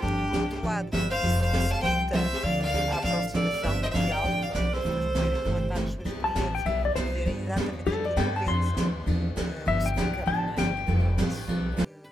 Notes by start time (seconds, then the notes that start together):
0.01 G1 D3 F3 B3 D4 G4, brush sweep, kick, snare
0.33 B1 D3 F3 B3 D4 G4, kick, snare, hi-hat pedal
0.52 snare
0.63 A1 D3 F3 B3 D4 G4, brush sweep, kick, snare
0.92 G1 D3 F3 B3 D4 G4 B4 E5, kick, snare, hi-hat pedal
1.10 C5 F5
1.23 F1 F3 G3 C4 F4 A4, brush sweep, kick, snare
1.41 C5 F5
1.53 F3 G3 C4 F4 A4, kick, snare, hi-hat pedal
1.71 F5 A5, snare
1.82 C2 F3 G3 C4 F4 A4 C5 G5, brush sweep, kick, snare
2.12 F3 G3 C4 F4 A4 C5 E5, kick, snare, hi-hat pedal
2.33 snare
2.43 D2 D3 F3 C4 D4 A4 D5 F5, brush sweep, kick, snare
2.61 D5 F5
2.73 D3 F3 C4 D4 A4, kick, snare, hi-hat pedal
2.91 F5 A5, snare
3.03 A1 D3 F3 C4 D4 A4 D5 F5, brush sweep, kick, snare
3.34 D3 F3 C4 D4 A4 D5, kick, snare, hi-hat pedal
3.53 snare
3.62 G1 D3 F3 B3 D4 G4 B4 E5, brush sweep, kick, snare
3.82 C5 E5
3.91 G1 D3 F3 B3 D4 G4 C5 D5 E5 F5, kick, snare, hi-hat pedal
4.11 D5 G5, snare
4.24 A1 D3 F3 B3 D4 G4, brush sweep, kick, snare
4.42 D5 F5
4.54 B1 D3 F3 B3 D4 G4 B4 D5, kick, snare, hi-hat pedal
4.73 A4 C5, snare
4.85 C2 C3 E3 A3 E4 G4, brush sweep, kick, snare
5.15 C3 E3 A3 E4 G4, kick, snare, hi-hat pedal
5.34 snare
5.45 G1 C3 E3 A3 E4 G4, brush sweep, kick, snare
5.75 C3 E3 A3 E4 G4, kick, snare, hi-hat pedal
6.05 C2 C3 G3 B3 E4 G4, kick, ride
6.24 A5
6.35 A1 C3 G3 B3 E4 G4, kick, snare, hi-hat pedal, ride
6.55 G5
6.65 B1 C3 G3 B3 E4 G4 E5, kick, ride
6.85 D5
6.95 C2 C3 G3 B3 E4 G4 C5, kick, snare, hi-hat pedal, ride
7.15 ride
7.25 G2 G3 B3 D4 A4, kick, ride
7.56 E2 G3 B3 D4 A4, kick, snare, hi-hat pedal, ride
7.86 F2 G3 B3 D4 A4, kick, ride
8.05 D5
8.16 G2 G3 B3 D4 A4 G5, kick, snare, hi-hat pedal, ride
8.35 A5, ride
8.46 F2 F3 C4 D4 A4 C6, kick, ride
8.65 ride
8.77 D#2 F3 C4 D4 A4, kick, snare, hi-hat pedal, ride
9.06 E2 F3 C4 D4 A4, kick, ride
9.36 D2 F3 C4 D4 A4, kick, snare, hi-hat pedal, ride
9.56 ride
9.66 G1 D3 F3 B3 D4 G4 E5, kick, ride
9.86 G5
9.96 B1 D3 F3 B3 D4 G4, kick, snare, hi-hat pedal, ride
10.25 A1 D3 F3 B3 D4 G4 A5, kick, ride
10.56 G1 D3 F3 B3 D4 G4 G5, kick, snare, hi-hat pedal, ride
10.76 ride
10.87 F1 F3 G3 C4 F4 A4, kick, ride
11.17 A1 F3 G3 C4 F4 A4, kick, snare, hi-hat pedal, ride
11.37 ride
11.47 B1 F3 G3 C4 F4 A4, kick, ride
11.77 C2 F3 G3 C4 F4 A4, kick, snare, hi-hat pedal, ride